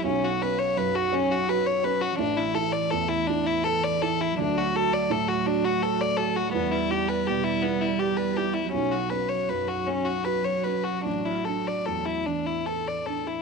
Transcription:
<<
  \new Staff \with { instrumentName = "Violin" } { \time 6/8 \key a \mixolydian \tempo 4. = 55 cis'16 fis'16 b'16 cis''16 b'16 fis'16 cis'16 fis'16 b'16 cis''16 b'16 fis'16 | d'16 e'16 a'16 d''16 a'16 e'16 d'16 e'16 a'16 d''16 a'16 e'16 | d'16 fis'16 a'16 d''16 a'16 fis'16 d'16 fis'16 a'16 d''16 a'16 fis'16 | b16 e'16 g'16 b'16 g'16 e'16 b16 e'16 g'16 b'16 g'16 e'16 |
cis'16 fis'16 b'16 cis''16 b'16 fis'16 cis'16 fis'16 b'16 cis''16 b'16 fis'16 | d'16 e'16 a'16 d''16 a'16 e'16 d'16 e'16 a'16 d''16 a'16 e'16 | }
  \new Staff \with { instrumentName = "Felt piano" } { \time 6/8 \key a \mixolydian b,,8 cis'8 fis,8 cis'8 fis'8 cis'8 | a,,8 e'8 e,8 e'8 a'8 e'8 | d,8 fis'8 a,8 fis'8 a'8 fis'8 | e,8 e'8 b,8 e'8 g'8 e'8 |
b,,8 cis'8 fis,8 cis'8 fis'8 cis'8 | a,,8 d'8 e,8 d'8 a'8 d'8 | }
  \new Staff \with { instrumentName = "Cello" } { \clef bass \time 6/8 \key a \mixolydian fis2. | e2. | fis2. | g2. |
fis2.~ | fis4. e4 r8 | }
>>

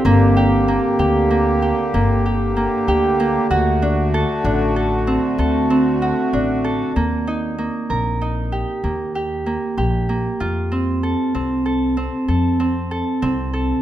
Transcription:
<<
  \new Staff \with { instrumentName = "Harp" } { \time 11/8 \key ees \lydian \tempo 4 = 96 bes8 g'8 bes8 g'8 bes8 g'8 bes8 g'8 bes8 g'8 bes8 | fis'8 d'8 a'8 d'8 a'8 c'8 a'8 c'8 fis'8 d'8 a'8 | bes8 ees'8 bes8 bes'8 ees'8 g'8 bes8 g'8 bes8 g'8 bes8 | f'8 c'8 a'8 c'8 a'8 c'8 a'8 c'8 a'8 c'8 a'8 | }
  \new Staff \with { instrumentName = "Harmonium" } { \time 11/8 \key ees \lydian <bes g'>1~ <bes g'>4. | <a fis'>1~ <a fis'>4. | r1 r4. | r1 r4. | }
  \new Staff \with { instrumentName = "Harmonium" } { \clef bass \time 11/8 \key ees \lydian d1~ d4.~ | d1~ d4. | r1 r4. | r1 r4. | }
  \new Staff \with { instrumentName = "Upright bass" } { \clef bass \time 11/8 \key ees \lydian g,,4. d,4. g,,4. d,4 | d,4. a,,4. d,4. a,,4 | ees,4. bes,,4. ees,4. bes,,4 | f,4. c,4. f,4. c,4 | }
>>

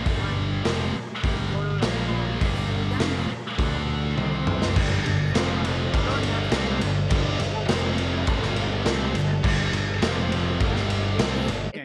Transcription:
<<
  \new Staff \with { instrumentName = "Tonewheel organ" } { \time 4/4 \key f \lydian \tempo 4 = 102 r1 | r1 | <g d' a'>4 <f c' g'>4 <g d' a'>2~ | <g d' a'>4 <f c' g'>4 <g d' a'>2~ |
<g d' a'>4 <f c' g'>4 <g d' a'>2 | }
  \new Staff \with { instrumentName = "Distorted electric guitar" } { \clef bass \time 4/4 \key f \lydian <g, d g>4 <f, c f>8 r8 <g, d g>8 <g, d>8 <bes, f bes>4 | <g, d g>4 <f, c f>8 r8 <d a d'>4 <c g c'>4 | <g, d g>8 <g, d>8 <f, c f>4 <g, d g>4 <c g c'>8 <g, d>8 | <g, d g>8 <g, d>8 <f, c f>4 <g, d g>4 <c g c'>8 <g, d>8 |
<g, d g>8 <g, d>8 <f, c f>4 <g, d g>4 <c g c'>8 <g, d>8 | }
  \new Staff \with { instrumentName = "Overdriven electric guitar" } { \clef bass \time 4/4 \key f \lydian <g, d g>4 <f, c f>8 r8 <g, d g>8 <g, d>8 <bes, f bes>4 | <g, d g>4 <f, c f>8 r8 <d a d'>4 <c g c'>4 | <g, d g>8 <g, d>8 <f, c f>4 <g, d g>4 <c g c'>8 <g, d>8 | <g, d g>8 <g, d>8 <f, c f>4 <g, d g>4 <c g c'>8 <g, d>8 |
<g, d g>8 <g, d>8 <f, c f>4 <g, d g>4 <c g c'>8 <g, d>8 | }
  \new Staff \with { instrumentName = "Picked electric bass" } { \clef bass \time 4/4 \key f \lydian g,,4 f,,8 r8 g,,8 g,,8 bes,,4 | g,,4 f,,8 r8 d,4 c,4 | g,,8 g,,8 f,,4 g,,4 c,8 g,,8 | g,,8 g,,8 f,,4 g,,4 c,8 g,,8 |
g,,8 g,,8 f,,4 g,,4 c,8 g,,8 | }
  \new DrumStaff \with { instrumentName = "Drums" } \drummode { \time 4/4 <hho bd>4 <hho sn>4 <hho bd>4 <hho sn>4 | <hho bd>4 <hho sn>4 <hho bd>4 tommh8 toml16 sn16 | <cymc bd>8 cymr8 <cymr sn>8 cymr8 <bd cymr>16 sn16 cymr8 <cymr sn>8 cymr8 | <bd cymr>8 cymr8 <cymr sn>8 cymr8 <bd cymr>16 sn16 cymr8 <cymr sn>8 cymr8 |
<cymc bd>8 cymr8 <cymr sn>8 cymr8 <bd cymr>16 sn16 cymr8 <cymr sn>8 cymr8 | }
>>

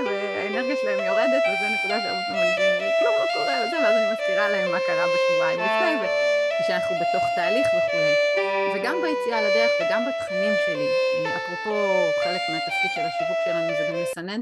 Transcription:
\new Staff \with { instrumentName = "Violin" } { \time 3/4 \key e \phrygian \tempo 4 = 64 g'8 c''8 e''8 g''8 f''8 e''16 d''16 | e''8 f''8 e''8 d''8 c''4 | <a a'>8 d''8 e''8 f''8 e''8 d''8 | <g g'>8 b'8 d''8 e''8 d''8 c''8 |
a'8 d''8 f''8 g''16 f''16 e''8 d''16 c''16 | }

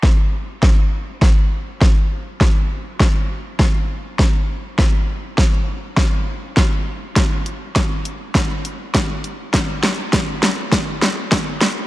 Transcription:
\new DrumStaff \with { instrumentName = "Drums" } \drummode { \time 4/4 \tempo 4 = 101 <bd sn>4 <bd sn>4 <bd sn>4 <bd sn>4 | <bd sn>4 <bd sn>4 <bd sn>4 <bd sn>4 | <bd sn>4 <bd sn>4 <bd sn>4 <bd sn>4 | <hh bd sn>8 hh8 <hh bd sn>8 hh8 <hh bd sn>8 hh8 <hh bd sn>8 hh8 |
<hh bd sn>8 <hh sn>8 <hh bd sn>8 <hh sn>8 <hh bd sn>8 <hh sn>8 <hh bd sn>8 <hh sn>8 | }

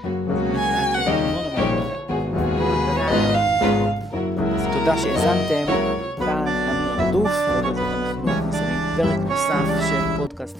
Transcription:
<<
  \new Staff \with { instrumentName = "Violin" } { \time 4/4 \key fis \mixolydian \tempo 4 = 117 r4 gis''8. fis''16 dis''4 cis''8. r16 | r4 b'8. cis''16 dis''8 eis''4 r8 | r4 ais'8. cis''16 dis''4 cis''8. r16 | \key b \minor b'8 d''4 e''8 d''8. cis''16 b'8. r16 |
cis''8 d''4 e''8 cis''8. d''16 e''8. r16 | }
  \new Staff \with { instrumentName = "Bandoneon" } { \time 4/4 \key fis \mixolydian r1 | r1 | r1 | \key b \minor <b b'>8 <d' d''>4 <e' e''>8 <d' d''>8. <cis' cis''>16 <b b'>8. r16 |
<cis' cis''>8 <d' d''>4 <e' e''>8 <cis' cis''>8. <d' d''>16 <e' e''>8. r16 | }
  \new Staff \with { instrumentName = "String section" } { \time 4/4 \key fis \mixolydian <ais cis' fis'>8 <ais cis' fis'>4. <cis' dis' g'>8 r8 <cis' dis' g'>8 r8 | <b fis' gis'>8 <b fis' gis'>4. <gis cis' eis' b'>8 r8 <gis cis' eis' b'>8 r8 | <e' fis' ais'>8 <e' fis' ais'>4. <e' fis' ais'>8 r8 <e' fis' ais'>8 r8 | \key b \minor r1 |
r1 | }
  \new Staff \with { instrumentName = "Grand piano" } { \clef bass \time 4/4 \key fis \mixolydian <fis, cis fis ais fis'>8 <cis, cis fis ais fis'>4. <dis, cis dis g ais dis'>8 r8 <ais,, ais, cis g ais dis'>8 r8 | <gis,, gis, dis gis b fis'>8 <dis,, dis, dis gis b fis'>4. <gis,, gis, cis gis b eis'>8 r8 <gis,, gis, cis gis b eis'>8 r8 | <fis, cis fis ais e'>8 <cis, cis fis ais e'>4. <fis, cis fis ais e'>8 r8 <cis, cis fis ais e'>8 r8 | \key b \minor <b,, b, d fis b fis'>4. <fis,, fis, d fis b fis'>8 r8 <b,, b, d fis b fis'>4. |
<cis, e g e' g'>4. <g,, g, e g cis' g'>8 r8 <cis, cis e g cis' g'>4. | }
>>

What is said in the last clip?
אז באמת ליאת המון המון המון תודה. המון תודה על ההזמנה. תודה שהאזנתם, כאן אמיר ארדוף, ובזאת אנחנו מסיימים פרק נוסף של פודקאסט